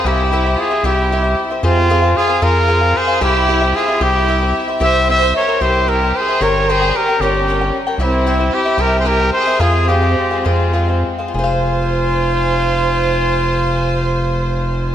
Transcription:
<<
  \new Staff \with { instrumentName = "Cavaquinho" } { \time 6/8 \key f \minor \tempo 4. = 75 <e' g' c'' e''>8 <e' g' c'' e''>16 <g' c'' e''>8 <g' c'' e''>16 <e' g' c'' e''>8 <e' g' c'' e''>16 <g' c'' e''>8 <g' c'' e''>16 | <f' aes' c'' f''>8 <f' aes' c'' f''>16 <aes' c'' f''>8 <aes' c'' f''>16 <f' aes' c'' f''>8 <f' aes' c'' f''>16 <aes' c'' f''>8 <aes' c'' f''>16 | <e' g' c'' e''>8 <e' g' c'' e''>16 <g' c'' e''>8 <g' c'' e''>16 <e' g' c'' e''>8 <e' g' c'' e''>16 <g' c'' e''>8 <g' c'' e''>16 | <e' g' c'' e''>8 <e' g' c'' e''>16 <g' c''>8 <g' c'' e''>16 <e' g' c'' e''>8 <e' g' c'' e''>16 <g' c'' e''>8 <g' c'' e''>16 |
<g' bes' des'' g''>8 <g' bes' des'' g''>16 <bes' des'' g''>8 <bes' des'' g''>16 <g' bes' des'' g''>8 <g' bes' des'' g''>16 <bes' des'' g''>8 <bes' des'' g''>16 | <e' g' c'' e''>8 <e' g' c'' e''>16 <g' c'' e''>8 <g' c'' e''>16 <e' g' c'' e''>8 <e' g' c'' e''>16 <g' c'' e''>8 <g' c'' e''>16 | <f' aes' c'' f''>8 <f' aes' c'' f''>16 <aes' c'' f''>8 <aes' c'' f''>16 <f' aes' c'' f''>8 <f' aes' c'' f''>16 <aes' c'' f''>8 <aes' c'' f''>16 | <f' aes' c'' f''>2.~ |
<f' aes' c'' f''>2. | }
  \new Staff \with { instrumentName = "Trumpet" } { \time 6/8 \key f \minor g'4 aes'8 g'4~ g'32 r16. | f'4 aes'8 bes'4 c''8 | g'4 aes'8 g'4~ g'32 r16. | e''8 e''8 des''8 c''8 bes'8 c''8 |
des''8 c''8 bes'8 g'4~ g'32 r16. | e'4 g'8 bes'16. c''32 bes'8 c''8 | aes'8 g'4 f'4~ f'32 r16. | f'2.~ |
f'2. | }
  \new Staff \with { instrumentName = "Violin section" } { \time 6/8 \key f \minor e'4 f'8 e'4~ e'32 r16. | c'4 f'8 f'4 aes'8 | e'4 f'8 e'4~ e'32 r16. | c''8 c''8 bes'8 g'8 g'8 aes'8 |
bes'8 aes'8 g'8 des'4~ des'32 r16. | c'4 e'8 g'16. aes'32 g'8 aes'8 | f'8 c'4 c'4~ c'32 r16. | c''2.~ |
c''2. | }
  \new Staff \with { instrumentName = "Violin section" } { \time 6/8 \key f \minor << { <g' e''>2. | <f' aes'>2. | <g' e''>2.~ | <g' e''>2. |
<des' bes'>2. | <g' e''>2. | <aes f'>2. | <f' c'' aes''>2.~ |
<f' c'' aes''>2. | } \\ { c'2. | c'2.~ | c'2.~ | c'2. |
g2. | c'2. | c'2. | r2. |
r2. | } >> }
  \new Staff \with { instrumentName = "Analog synth bass" } { \clef bass \time 6/8 \key f \minor c,4. c,4. | f,4. f,4. | c,4. c,4. | c,4. c,4. |
g,,4. g,,4. | c,4. c,4. | f,4. f,4. | f,,2.~ |
f,,2. | }
>>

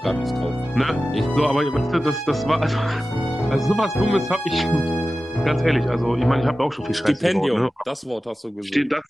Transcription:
<<
  \new Staff \with { instrumentName = "Violin section" } { \time 4/4 \key e \major \tempo 4 = 107 fis''4 gis''8 a''8 b''4 r8 gis''8 | e''4 fis''4 gis''2~ | gis''2. r4 | gis''8 r2. r8 | }
  \new Staff \with { instrumentName = "Grand piano" } { \time 4/4 \key e \major <b,, b, dis b cis' fis'>4. <fis,, fis, dis b cis' fis'>8 <b,, b, e b d' gis'>8 r8 <b,, b, e b d' gis'>8 r8 | <a,, a, e b cis' a'>4. <e,, e, e b cis' a'>8 <b,, b, e gis b gis'>8 r8 <b,, b, dis b cis' fis'>8 r8 | <e, e b dis' gis'>4. <b,, b, e b dis' gis'>4. <b,, b, fis b dis' a'>8 r8 | <e, dis' e' gis'>8 r2. r8 | }
  \new Staff \with { instrumentName = "Double bass" } { \clef bass \time 4/4 \key e \major b,,4. fis,,8 b,,8 r8 b,,8 r8 | a,,4. e,,8 b,,8 r8 b,,8 r8 | e,4. b,,4. b,,8 r8 | e,8 r2. r8 | }
>>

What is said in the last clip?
gerade nicht drauf. Ne? Ich, so, aber weißt du, das, das war, also, also sowas Dummes habe ich ganz ehrlich, also ich meine, ich habe auch schon viel Scheiße Stipendium, gebaut, ne? das Wort hast du gesagt. Steht das,